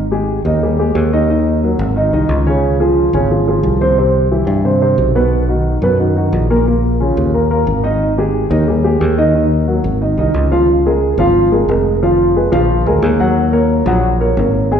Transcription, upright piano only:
0.11 0.39 G#3 medium
0.11 0.39 G4 medium
0.11 0.39 G#4 medium
0.46 0.59 D#3 medium
0.46 0.59 D#4 medium
0.46 0.59 D#5 medium
0.63 0.76 G3 medium
0.63 0.76 G4 medium
0.63 0.76 G#4 medium
0.79 1.06 G#3 medium
0.79 1.06 G4 medium
0.79 1.07 G#4 medium
1.13 1.26 D#3 medium
1.13 1.26 D#4 medium
1.13 1.26 D#5 medium
1.30 1.57 D#3 medium
1.30 1.57 D#4 medium
1.30 1.57 D#5 medium
1.63 1.90 F#3 medium
1.63 1.91 F#4 medium
1.63 1.91 A#4 medium
1.96 2.10 D#3 medium
1.96 2.10 D#4 medium
1.96 2.10 D#5 medium
2.13 2.40 D#3 medium
2.13 2.40 D#4 medium
2.13 2.41 D#5 medium
2.47 2.74 C#3 medium
2.47 2.74 C#4 medium
2.47 2.74 C#5 medium
2.80 3.07 F3 medium
2.80 3.08 F4 medium
2.80 3.08 G#4 medium
3.14 3.27 C#3 medium
3.14 3.28 C#4 medium
3.14 3.28 C#5 medium
3.31 3.44 F3 medium
3.31 3.44 F4 medium
3.31 3.44 G#4 medium
3.48 3.75 F3 medium
3.48 3.75 F4 medium
3.48 3.75 G#4 medium
3.81 3.95 C3 medium
3.81 3.95 C4 medium
3.81 3.95 C5 medium
3.98 4.25 C3 medium
3.98 4.25 C4 medium
3.98 4.26 C5 medium
4.31 4.59 E3 medium
4.31 4.59 E4 medium
4.31 4.59 G4 medium
4.64 4.78 C3 medium
4.64 4.79 C4 medium
4.64 4.79 C5 medium
4.81 5.09 C3 medium
4.81 5.09 C4 medium
4.81 5.09 C5 medium
5.15 5.43 B2 medium
5.15 5.43 B3 medium
5.15 5.43 B4 medium
5.49 5.76 D#3 medium
5.49 5.76 D#4 medium
5.49 5.76 F#4 medium
5.83 5.96 B2 medium
5.83 5.96 B3 medium
5.83 5.97 B4 medium
6.00 6.13 D#3 medium
6.00 6.13 D#4 medium
6.00 6.13 F#4 medium
6.16 6.44 D#3 medium
6.16 6.44 D#4 medium
6.16 6.44 F#4 medium
6.50 6.63 A#2 medium
6.50 6.64 A#3 medium
6.50 6.64 A#4 medium
6.67 6.94 A#2 medium
6.67 6.94 A#3 medium
6.67 6.94 A#4 medium
7.00 7.27 C#3 medium
7.00 7.28 C#4 medium
7.00 7.28 F4 medium
7.34 7.47 A#2 medium
7.34 7.47 A#3 medium
7.34 7.47 A#4 medium
7.51 7.78 A#2 medium
7.51 7.78 A#3 medium
7.51 7.78 A#4 medium
7.83 8.11 D#3 medium
7.83 8.11 D#4 medium
7.83 8.11 D#5 medium
8.18 8.45 G#3 medium
8.18 8.45 G4 medium
8.18 8.45 G#4 medium
8.50 8.64 D#3 medium
8.50 8.64 D#4 medium
8.50 8.64 D#5 medium
8.68 8.81 G3 medium
8.68 8.81 G4 medium
8.68 8.82 G#4 medium
8.84 9.12 G#3 medium
8.84 9.12 G4 medium
8.84 9.12 G#4 medium
9.18 9.31 D#3 medium
9.18 9.32 D#4 medium
9.18 9.32 D#5 medium
9.34 9.62 D#3 medium
9.34 9.62 D#4 medium
9.34 9.62 D#5 medium
9.68 9.95 F#3 medium
9.68 9.95 F#4 medium
9.68 9.96 A#4 medium
10.01 10.15 D#3 medium
10.01 10.15 D#4 medium
10.01 10.15 D#5 medium
10.18 10.46 D#3 medium
10.18 10.46 D#4 medium
10.18 10.46 D#5 medium
10.51 10.65 F3 medium
10.51 10.65 F4 medium
10.51 10.66 F5 medium
10.86 11.13 G#3 medium
10.86 11.13 G#4 medium
10.86 11.13 A#4 medium
11.19 11.46 F3 medium
11.19 11.46 F4 medium
11.19 11.47 F5 medium
11.52 11.66 G#3 medium
11.52 11.66 G#4 medium
11.52 11.66 A#4 medium
11.69 11.97 G#3 medium
11.69 11.97 G#4 medium
11.69 11.97 A#4 medium
12.03 12.30 F3 medium
12.03 12.30 F4 medium
12.03 12.30 F5 medium
12.36 12.50 G#3 medium
12.36 12.50 G#4 medium
12.36 12.50 B4 medium
12.52 12.80 F3 medium
12.52 12.80 F4 medium
12.52 12.80 F5 medium
12.86 13.00 G#3 medium
12.86 13.00 G#4 medium
12.86 13.00 A#4 medium
13.03 13.17 G#3 medium
13.03 13.17 G#4 medium
13.03 13.17 A#4 medium
13.19 13.47 F#3 medium
13.19 13.47 F#4 medium
13.19 13.47 F#5 medium
13.53 13.81 A#3 medium
13.53 13.81 A#4 medium
13.53 13.81 C#5 medium
13.87 14.14 F#3 medium
13.87 14.14 F#4 medium
13.87 14.15 F#5 medium
14.21 14.34 A#3 medium
14.21 14.34 A#4 medium
14.21 14.35 C#5 medium
14.38 14.65 A#3 medium
14.38 14.65 A#4 medium
14.38 14.65 C#5 medium
14.71 14.80 G#3 medium
14.71 14.80 G#4 medium
14.71 14.80 G#5 medium

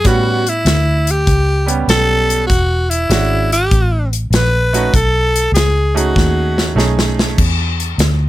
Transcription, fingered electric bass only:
0.04 0.64 A2 medium
0.65 1.25 D2 medium
1.27 1.86 C#2 medium
1.88 2.47 B1 medium
2.49 3.08 E1 medium
3.10 3.69 G#1 medium
3.72 4.30 A1 medium
4.30 4.91 A#1 medium
4.94 5.51 B1 medium
5.52 6.12 C#2 medium
6.16 6.75 D#2 medium
6.75 7.35 B1 medium
7.38 7.97 E2 medium
7.98 8.28 D2 medium

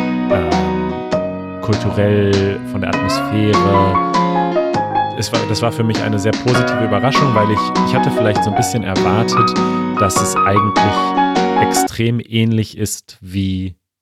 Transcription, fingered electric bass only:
0.00 0.67 B1 medium
1.12 1.58 F#1 medium
1.73 2.24 A#1 medium
2.33 2.85 B1 medium
2.93 4.29 C#2 medium
4.74 6.10 G#1 medium
6.55 7.91 B1 medium
8.35 8.81 F#2 medium
8.95 9.47 A#1 medium
9.56 10.07 G#1 medium
10.16 11.51 F#1 medium

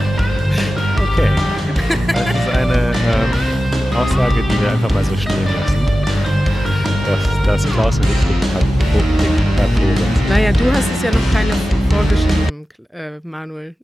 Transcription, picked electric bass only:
0.00 0.14 G1 medium
0.19 0.35 G1 loud
0.38 0.53 G1 medium
0.58 0.73 G1 medium
0.77 0.93 G1 medium
0.98 1.13 G1 loud
1.17 1.33 G1 medium
1.36 1.67 F2 medium
1.76 1.91 A#1 loud
1.95 2.11 A#1 medium
2.15 2.46 A#1 medium
2.55 2.70 A#1 medium
2.74 2.89 A#1 medium
2.94 3.09 A#1 medium
3.13 3.28 C2 medium
3.32 3.48 C2 loud
3.52 3.67 C2 medium
3.71 3.87 C2 medium
3.91 4.06 C2 medium
4.11 4.26 C2 loud
4.31 4.46 C2 medium
4.51 4.81 A#2 medium
4.90 5.05 G1 medium
5.08 5.24 G1 medium
5.29 5.59 G1 medium
5.68 5.83 G1 loud
5.88 6.03 G1 medium
6.07 6.22 G1 medium
6.27 6.42 G1 medium
6.47 6.62 G1 loud
6.66 6.81 G1 medium
6.86 7.01 G1 medium
7.06 7.21 G1 medium
7.25 7.40 G1 loud
7.45 7.60 G1 medium
7.64 7.94 A#1 medium
8.03 8.21 C2 loud
8.23 8.40 F2 loud
8.43 muted picked electric bass stroke soft
8.62 8.79 C2 medium
8.80 8.98 D2 loud
9.00 9.36 D#2 loud
9.38 9.57 G2 loud
9.58 9.76 A#2 loud
9.77 9.95 G#2 loud
9.96 10.15 A#1 medium
10.16 10.34 C2 loud
10.35 10.54 C2 medium
10.55 11.09 F2 medium
11.13 11.31 C2 loud
11.32 11.51 F2 loud
11.52 muted picked electric bass stroke soft
11.72 11.90 C2 medium
11.91 12.09 D2 loud
12.10 12.46 D#2 loud

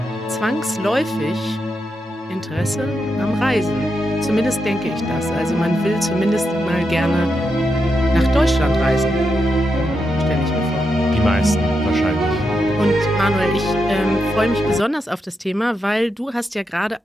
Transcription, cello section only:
0.05 2.36 A2 soft
2.56 2.76 C4 medium
2.77 2.98 C#4 soft
2.98 3.19 C4 medium
3.19 3.39 G#3 medium
3.39 3.81 C4 medium
3.81 4.23 D#4 medium
4.23 4.43 C#4 soft
4.43 4.83 C4 medium
4.85 5.05 A#3 medium
5.05 5.46 B3 medium
5.46 5.67 A#3 medium
5.67 6.07 G#3 medium
6.08 6.48 G#3 medium
6.48 6.69 F#3 medium
6.69 6.89 G#3 soft
6.90 7.30 C#4 medium
7.31 7.51 B3 medium
7.51 7.71 E4 medium
7.73 7.92 F4 medium
7.93 8.12 E4 medium
8.14 8.33 C4 medium
8.34 8.74 E4 medium
8.74 9.14 G4 medium
9.15 9.34 F4 medium
9.35 9.75 E4 medium
9.75 9.96 C#4 medium
9.95 10.36 D#4 medium
10.35 10.56 C4 medium
10.55 10.96 A#3 medium
10.97 11.37 A#3 medium
11.37 11.58 G#3 medium
11.57 11.78 A#3 medium
11.79 12.19 D#4 medium
12.19 12.39 F#4 medium
12.39 12.80 D#4 medium
12.81 13.01 A#4 medium
13.02 13.42 G#4 medium
13.41 13.49 G4 medium
13.63 14.03 F4 medium
14.03 14.63 D#4 medium
14.65 14.80 F4 medium

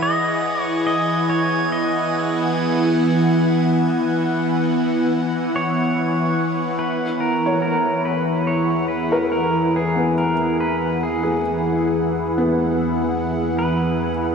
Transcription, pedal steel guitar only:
0.02 0.61 D#5 medium
0.61 0.85 C#5 medium
0.87 1.29 D#5 medium
1.30 1.72 C#5 medium
1.72 5.92 D#5 medium
5.56 6.86 C#5 medium
6.79 7.20 B4 medium
7.20 7.61 A#4 medium
7.62 8.05 A#4 medium
8.05 8.47 B4 medium
8.47 8.88 C#5 medium
8.88 9.31 B4 medium
9.32 9.77 A#4 medium
9.76 10.21 G#4 medium
10.18 10.60 A#4 medium
10.60 11.05 B4 medium
11.03 12.27 G#4 medium
13.59 14.35 B4 medium

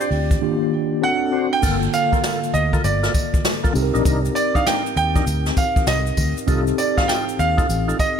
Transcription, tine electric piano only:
0.00 0.39 C4 medium
0.00 0.40 D4 medium
0.00 0.40 F4 medium
0.00 0.41 G4 medium
0.41 1.02 D#3 medium
0.41 1.02 A#3 medium
0.41 1.01 D4 medium
0.41 1.03 F4 medium
0.41 1.03 G4 medium
1.02 1.63 C4 medium
1.02 1.63 D4 medium
1.02 1.63 F#4 medium
1.02 1.63 A4 medium
1.62 3.71 D3 medium
1.62 3.71 A#3 medium
1.62 3.71 F4 medium
1.62 3.72 A4 medium
3.73 6.13 C4 medium
3.73 6.13 D#4 medium
3.73 6.14 G4 medium
3.73 3.84 A4 medium
3.82 6.17 A#4 medium
6.47 8.19 C4 medium
6.47 8.19 D#4 medium
6.47 8.19 G4 medium
6.47 8.19 A4 medium

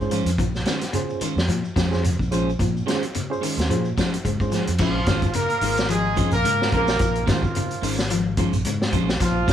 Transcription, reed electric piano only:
0.00 0.28 C#4 medium
0.00 0.29 F4 medium
0.00 0.29 G#4 medium
0.00 0.29 C5 medium
0.94 1.24 C#4 medium
0.94 1.25 F4 medium
0.94 1.25 G#4 medium
0.94 1.25 C5 medium
1.91 2.03 C#4 medium
1.91 2.03 F4 medium
1.91 2.03 G#4 medium
1.91 2.04 C5 medium
2.31 2.50 C#4 medium
2.31 2.50 F4 medium
2.31 2.50 G#4 medium
2.31 2.50 C5 medium
2.87 3.01 C#4 medium
2.87 3.01 F4 medium
2.87 3.01 G#4 medium
2.87 3.02 C5 medium
3.30 3.41 C#4 medium
3.30 3.42 F4 medium
3.30 3.42 G#4 medium
3.30 3.42 C5 medium
3.69 3.88 C#4 medium
3.69 3.88 F4 medium
3.69 3.88 G#4 medium
3.69 3.88 C5 medium
4.24 4.29 G#4 medium
4.24 4.30 C5 medium
4.41 4.70 C#4 medium
4.41 4.70 F4 medium
4.41 4.70 G#4 medium
4.41 4.71 C5 medium

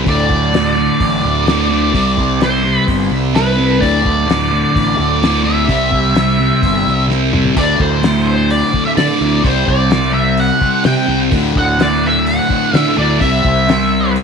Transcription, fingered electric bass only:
0.07 0.88 D2 medium
1.00 1.21 A1 medium
1.24 1.94 D2 medium
1.94 2.76 C2 medium
2.88 3.08 G1 medium
3.11 3.82 C2 medium
3.82 4.64 D2 medium
4.76 4.96 A1 medium
4.99 5.69 D2 medium
5.69 6.51 C2 medium
6.63 6.83 G1 medium
6.86 7.47 C2 medium
7.57 7.77 D2 medium
7.80 8.62 D2 medium
8.97 9.07 D3 loud
9.21 9.41 D2 medium
9.44 9.65 C2 medium
9.68 10.50 C2 medium
10.85 10.95 C3 medium
11.08 11.29 C2 medium
11.32 11.53 D2 medium
11.56 12.38 D2 medium
12.74 12.84 D3 medium
12.97 13.18 D2 medium
13.21 13.42 C2 loud
13.45 14.23 C2 medium

